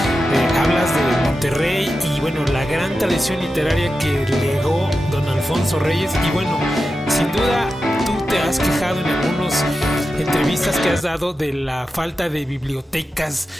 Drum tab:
CC |--------|--------|--------|--------|
HH |o-o-o---|o-o-o-o-|o-o-o-o-|o-o-o-o-|
SD |--o---oo|----o---|----o---|----o---|
FT |--------|--------|--------|--------|
BD |o--oo---|o-------|o-------|o-------|

CC |--------|x-------|--------|--------|
HH |o-o-o-o-|--o-o-o-|o-o-o-o-|o-o-o-o-|
SD |----o---|----o---|----o---|----o---|
FT |--------|--------|--------|--------|
BD |o-------|o-------|o-------|o-------|

CC |--------|
HH |o-o-o---|
SD |----o-o-|
FT |-------o|
BD |o-------|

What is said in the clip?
Eh, hablas de Monterrey y bueno, la gran tradición literaria que legó don Alfonso Reyes. Y bueno, sin duda tú te has quejado en algunas entrevistas que has dado de la falta de bibliotecas.